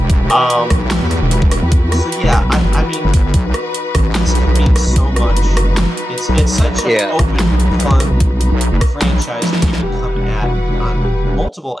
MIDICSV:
0, 0, Header, 1, 6, 480
1, 0, Start_track
1, 0, Key_signature, 1, "minor"
1, 0, Tempo, 405405
1, 114, Time_signature, 4, 2, 24, 8
1, 13602, End_track
2, 0, Start_track
2, 0, Title_t, "Felt piano"
2, 0, Program_c, 0, 0
2, 11633, Note_on_c, 0, 67, 94
2, 12263, Note_off_c, 0, 67, 0
2, 12353, Note_on_c, 0, 66, 87
2, 12983, Note_off_c, 0, 66, 0
2, 13073, Note_on_c, 0, 67, 90
2, 13602, Note_off_c, 0, 67, 0
2, 13602, End_track
3, 0, Start_track
3, 0, Title_t, "String section"
3, 0, Program_c, 1, 48
3, 0, Note_on_c, 1, 52, 77
3, 0, Note_on_c, 1, 64, 73
3, 0, Note_on_c, 1, 66, 77
3, 0, Note_on_c, 1, 67, 72
3, 0, Note_on_c, 1, 71, 88
3, 3906, Note_off_c, 1, 52, 0
3, 3907, Note_off_c, 1, 64, 0
3, 3907, Note_off_c, 1, 67, 0
3, 3953, Note_on_c, 1, 63, 84
3, 11586, Note_off_c, 1, 63, 0
3, 11587, Note_off_c, 1, 66, 0
3, 11587, Note_off_c, 1, 71, 0
3, 11633, Note_on_c, 1, 52, 72
3, 11633, Note_on_c, 1, 55, 64
3, 11633, Note_on_c, 1, 64, 66
3, 11633, Note_on_c, 1, 71, 81
3, 11633, Note_on_c, 1, 78, 64
3, 13534, Note_off_c, 1, 52, 0
3, 13534, Note_off_c, 1, 55, 0
3, 13534, Note_off_c, 1, 64, 0
3, 13534, Note_off_c, 1, 71, 0
3, 13534, Note_off_c, 1, 78, 0
3, 13553, Note_on_c, 1, 57, 72
3, 13553, Note_on_c, 1, 59, 65
3, 13553, Note_on_c, 1, 61, 80
3, 13602, Note_off_c, 1, 57, 0
3, 13602, Note_off_c, 1, 59, 0
3, 13602, Note_off_c, 1, 61, 0
3, 13602, End_track
4, 0, Start_track
4, 0, Title_t, "Wobble bass"
4, 0, Program_c, 2, 39
4, 114, Note_on_c, 2, 28, 99
4, 336, Note_off_c, 2, 28, 0
4, 834, Note_on_c, 2, 35, 102
4, 1180, Note_off_c, 2, 35, 0
4, 1200, Note_on_c, 2, 40, 102
4, 1420, Note_off_c, 2, 40, 0
4, 1440, Note_on_c, 2, 28, 100
4, 1900, Note_off_c, 2, 28, 0
4, 2641, Note_on_c, 2, 28, 98
4, 2860, Note_off_c, 2, 28, 0
4, 3601, Note_on_c, 2, 31, 98
4, 3935, Note_off_c, 2, 31, 0
4, 3953, Note_on_c, 2, 35, 98
4, 4175, Note_off_c, 2, 35, 0
4, 4673, Note_on_c, 2, 33, 102
4, 5020, Note_off_c, 2, 33, 0
4, 5041, Note_on_c, 2, 35, 99
4, 5260, Note_off_c, 2, 35, 0
4, 5281, Note_on_c, 2, 35, 98
4, 5740, Note_off_c, 2, 35, 0
4, 7441, Note_on_c, 2, 35, 102
4, 7775, Note_off_c, 2, 35, 0
4, 7793, Note_on_c, 2, 35, 100
4, 8015, Note_off_c, 2, 35, 0
4, 8514, Note_on_c, 2, 33, 101
4, 8860, Note_off_c, 2, 33, 0
4, 8881, Note_on_c, 2, 35, 102
4, 9100, Note_off_c, 2, 35, 0
4, 9121, Note_on_c, 2, 35, 100
4, 9580, Note_off_c, 2, 35, 0
4, 10081, Note_on_c, 2, 35, 96
4, 10300, Note_off_c, 2, 35, 0
4, 10321, Note_on_c, 2, 30, 98
4, 10416, Note_off_c, 2, 30, 0
4, 10673, Note_on_c, 2, 35, 100
4, 10895, Note_off_c, 2, 35, 0
4, 11394, Note_on_c, 2, 35, 97
4, 11616, Note_off_c, 2, 35, 0
4, 11633, Note_on_c, 2, 28, 84
4, 13531, Note_off_c, 2, 28, 0
4, 13552, Note_on_c, 2, 33, 83
4, 13602, Note_off_c, 2, 33, 0
4, 13602, End_track
5, 0, Start_track
5, 0, Title_t, "Wobble bass"
5, 0, Program_c, 3, 39
5, 1921, Note_on_c, 3, 40, 104
5, 2380, Note_off_c, 3, 40, 0
5, 2881, Note_on_c, 3, 35, 101
5, 3100, Note_off_c, 3, 35, 0
5, 3121, Note_on_c, 3, 31, 95
5, 3340, Note_off_c, 3, 31, 0
5, 5761, Note_on_c, 3, 35, 99
5, 6220, Note_off_c, 3, 35, 0
5, 6241, Note_on_c, 3, 30, 99
5, 6940, Note_off_c, 3, 30, 0
5, 9601, Note_on_c, 3, 35, 100
5, 10061, Note_off_c, 3, 35, 0
5, 13602, End_track
6, 0, Start_track
6, 0, Title_t, "Drums"
6, 114, Note_on_c, 9, 36, 124
6, 114, Note_on_c, 9, 42, 77
6, 232, Note_off_c, 9, 36, 0
6, 232, Note_off_c, 9, 42, 0
6, 354, Note_on_c, 9, 37, 54
6, 354, Note_on_c, 9, 42, 55
6, 472, Note_off_c, 9, 37, 0
6, 472, Note_off_c, 9, 42, 0
6, 594, Note_on_c, 9, 42, 79
6, 712, Note_off_c, 9, 42, 0
6, 834, Note_on_c, 9, 36, 67
6, 834, Note_on_c, 9, 37, 62
6, 834, Note_on_c, 9, 46, 63
6, 952, Note_off_c, 9, 36, 0
6, 952, Note_off_c, 9, 37, 0
6, 952, Note_off_c, 9, 46, 0
6, 1074, Note_on_c, 9, 38, 127
6, 1074, Note_on_c, 9, 39, 95
6, 1074, Note_on_c, 9, 42, 80
6, 1192, Note_off_c, 9, 38, 0
6, 1192, Note_off_c, 9, 39, 0
6, 1192, Note_off_c, 9, 42, 0
6, 1314, Note_on_c, 9, 42, 52
6, 1432, Note_off_c, 9, 42, 0
6, 1554, Note_on_c, 9, 42, 77
6, 1672, Note_off_c, 9, 42, 0
6, 1681, Note_on_c, 9, 36, 112
6, 1794, Note_on_c, 9, 37, 63
6, 1794, Note_on_c, 9, 46, 89
6, 1800, Note_off_c, 9, 36, 0
6, 1912, Note_off_c, 9, 37, 0
6, 1912, Note_off_c, 9, 46, 0
6, 2034, Note_on_c, 9, 36, 123
6, 2034, Note_on_c, 9, 42, 79
6, 2152, Note_off_c, 9, 36, 0
6, 2152, Note_off_c, 9, 42, 0
6, 2274, Note_on_c, 9, 37, 57
6, 2274, Note_on_c, 9, 42, 53
6, 2392, Note_off_c, 9, 37, 0
6, 2392, Note_off_c, 9, 42, 0
6, 2514, Note_on_c, 9, 42, 75
6, 2632, Note_off_c, 9, 42, 0
6, 2754, Note_on_c, 9, 36, 63
6, 2754, Note_on_c, 9, 37, 65
6, 2754, Note_on_c, 9, 46, 64
6, 2872, Note_off_c, 9, 36, 0
6, 2872, Note_off_c, 9, 37, 0
6, 2872, Note_off_c, 9, 46, 0
6, 2994, Note_on_c, 9, 38, 127
6, 2994, Note_on_c, 9, 39, 89
6, 2994, Note_on_c, 9, 42, 78
6, 3112, Note_off_c, 9, 38, 0
6, 3112, Note_off_c, 9, 39, 0
6, 3112, Note_off_c, 9, 42, 0
6, 3234, Note_on_c, 9, 42, 50
6, 3352, Note_off_c, 9, 42, 0
6, 3474, Note_on_c, 9, 42, 77
6, 3592, Note_off_c, 9, 42, 0
6, 3713, Note_on_c, 9, 46, 94
6, 3714, Note_on_c, 9, 36, 113
6, 3832, Note_off_c, 9, 36, 0
6, 3832, Note_off_c, 9, 46, 0
6, 3953, Note_on_c, 9, 36, 121
6, 3953, Note_on_c, 9, 42, 75
6, 4072, Note_off_c, 9, 36, 0
6, 4072, Note_off_c, 9, 42, 0
6, 4193, Note_on_c, 9, 37, 60
6, 4193, Note_on_c, 9, 42, 51
6, 4312, Note_off_c, 9, 37, 0
6, 4312, Note_off_c, 9, 42, 0
6, 4434, Note_on_c, 9, 42, 76
6, 4552, Note_off_c, 9, 42, 0
6, 4673, Note_on_c, 9, 36, 65
6, 4673, Note_on_c, 9, 37, 68
6, 4673, Note_on_c, 9, 46, 66
6, 4792, Note_off_c, 9, 36, 0
6, 4792, Note_off_c, 9, 37, 0
6, 4792, Note_off_c, 9, 46, 0
6, 4913, Note_on_c, 9, 38, 123
6, 4913, Note_on_c, 9, 39, 87
6, 4913, Note_on_c, 9, 42, 78
6, 5031, Note_off_c, 9, 38, 0
6, 5031, Note_off_c, 9, 39, 0
6, 5031, Note_off_c, 9, 42, 0
6, 5153, Note_on_c, 9, 42, 53
6, 5272, Note_off_c, 9, 42, 0
6, 5393, Note_on_c, 9, 42, 81
6, 5512, Note_off_c, 9, 42, 0
6, 5521, Note_on_c, 9, 36, 112
6, 5633, Note_on_c, 9, 37, 67
6, 5633, Note_on_c, 9, 46, 95
6, 5639, Note_off_c, 9, 36, 0
6, 5751, Note_off_c, 9, 37, 0
6, 5751, Note_off_c, 9, 46, 0
6, 5873, Note_on_c, 9, 36, 120
6, 5873, Note_on_c, 9, 42, 77
6, 5992, Note_off_c, 9, 36, 0
6, 5992, Note_off_c, 9, 42, 0
6, 6113, Note_on_c, 9, 37, 58
6, 6113, Note_on_c, 9, 42, 54
6, 6232, Note_off_c, 9, 37, 0
6, 6232, Note_off_c, 9, 42, 0
6, 6353, Note_on_c, 9, 42, 79
6, 6472, Note_off_c, 9, 42, 0
6, 6593, Note_on_c, 9, 37, 69
6, 6593, Note_on_c, 9, 46, 66
6, 6712, Note_off_c, 9, 37, 0
6, 6712, Note_off_c, 9, 46, 0
6, 6833, Note_on_c, 9, 38, 120
6, 6833, Note_on_c, 9, 39, 92
6, 6833, Note_on_c, 9, 42, 82
6, 6952, Note_off_c, 9, 38, 0
6, 6952, Note_off_c, 9, 39, 0
6, 6952, Note_off_c, 9, 42, 0
6, 7074, Note_on_c, 9, 42, 52
6, 7192, Note_off_c, 9, 42, 0
6, 7314, Note_on_c, 9, 42, 81
6, 7432, Note_off_c, 9, 42, 0
6, 7553, Note_on_c, 9, 46, 99
6, 7554, Note_on_c, 9, 36, 102
6, 7672, Note_off_c, 9, 36, 0
6, 7672, Note_off_c, 9, 46, 0
6, 7794, Note_on_c, 9, 36, 116
6, 7794, Note_on_c, 9, 42, 80
6, 7912, Note_off_c, 9, 36, 0
6, 7912, Note_off_c, 9, 42, 0
6, 8034, Note_on_c, 9, 37, 57
6, 8034, Note_on_c, 9, 42, 57
6, 8152, Note_off_c, 9, 37, 0
6, 8152, Note_off_c, 9, 42, 0
6, 8274, Note_on_c, 9, 42, 84
6, 8392, Note_off_c, 9, 42, 0
6, 8514, Note_on_c, 9, 36, 59
6, 8514, Note_on_c, 9, 37, 64
6, 8514, Note_on_c, 9, 46, 69
6, 8632, Note_off_c, 9, 36, 0
6, 8632, Note_off_c, 9, 37, 0
6, 8632, Note_off_c, 9, 46, 0
6, 8754, Note_on_c, 9, 38, 114
6, 8754, Note_on_c, 9, 39, 90
6, 8754, Note_on_c, 9, 42, 80
6, 8872, Note_off_c, 9, 38, 0
6, 8872, Note_off_c, 9, 39, 0
6, 8872, Note_off_c, 9, 42, 0
6, 8994, Note_on_c, 9, 42, 57
6, 9112, Note_off_c, 9, 42, 0
6, 9234, Note_on_c, 9, 42, 85
6, 9352, Note_off_c, 9, 42, 0
6, 9361, Note_on_c, 9, 36, 105
6, 9474, Note_on_c, 9, 37, 65
6, 9474, Note_on_c, 9, 46, 99
6, 9479, Note_off_c, 9, 36, 0
6, 9592, Note_off_c, 9, 37, 0
6, 9592, Note_off_c, 9, 46, 0
6, 9713, Note_on_c, 9, 42, 81
6, 9714, Note_on_c, 9, 36, 114
6, 9832, Note_off_c, 9, 36, 0
6, 9832, Note_off_c, 9, 42, 0
6, 9954, Note_on_c, 9, 42, 58
6, 10072, Note_off_c, 9, 42, 0
6, 10194, Note_on_c, 9, 42, 84
6, 10312, Note_off_c, 9, 42, 0
6, 10434, Note_on_c, 9, 36, 59
6, 10434, Note_on_c, 9, 37, 65
6, 10434, Note_on_c, 9, 46, 64
6, 10552, Note_off_c, 9, 36, 0
6, 10552, Note_off_c, 9, 37, 0
6, 10552, Note_off_c, 9, 46, 0
6, 10674, Note_on_c, 9, 38, 117
6, 10674, Note_on_c, 9, 39, 91
6, 10674, Note_on_c, 9, 42, 86
6, 10792, Note_off_c, 9, 38, 0
6, 10792, Note_off_c, 9, 39, 0
6, 10792, Note_off_c, 9, 42, 0
6, 10914, Note_on_c, 9, 42, 56
6, 11032, Note_off_c, 9, 42, 0
6, 11153, Note_on_c, 9, 38, 63
6, 11153, Note_on_c, 9, 42, 89
6, 11272, Note_off_c, 9, 38, 0
6, 11272, Note_off_c, 9, 42, 0
6, 11281, Note_on_c, 9, 38, 68
6, 11393, Note_off_c, 9, 38, 0
6, 11393, Note_on_c, 9, 38, 90
6, 11393, Note_on_c, 9, 46, 98
6, 11394, Note_on_c, 9, 36, 100
6, 11512, Note_off_c, 9, 36, 0
6, 11512, Note_off_c, 9, 38, 0
6, 11512, Note_off_c, 9, 46, 0
6, 11521, Note_on_c, 9, 38, 84
6, 11639, Note_off_c, 9, 38, 0
6, 13602, End_track
0, 0, End_of_file